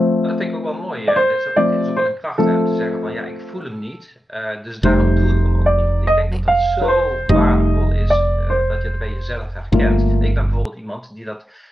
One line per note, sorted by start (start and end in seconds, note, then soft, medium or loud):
0.00 1.12 F3 soft
0.00 1.12 A3 soft
0.00 1.13 C4 soft
1.08 1.15 D5 medium
1.16 1.58 C5 medium
1.56 1.93 F3 soft
1.56 1.93 A3 soft
1.56 1.94 C4 soft
1.56 1.98 D5 medium
1.97 2.06 C5 medium
2.38 3.57 F3 soft
2.38 3.57 A3 soft
2.38 3.57 C4 soft
2.38 3.98 A4 medium
4.83 7.25 F1 medium
4.83 6.03 G3 soft
4.83 6.03 A3 soft
4.83 6.04 D#4 soft
4.83 5.69 C5 medium
5.66 6.08 D5 medium
6.07 6.16 D#5 medium
6.48 6.83 F5 medium
6.81 6.89 B4 soft
6.88 7.26 C5 medium
7.29 9.69 F1 medium
7.29 7.84 G3 soft
7.29 7.84 A3 soft
7.29 7.84 D#4 soft
7.29 8.07 D#5 medium
8.10 8.52 D5 medium
8.50 9.38 C5 medium
9.72 10.65 G1 medium
9.72 10.26 A3 soft
9.72 10.27 A#3 soft
9.72 10.27 F4 medium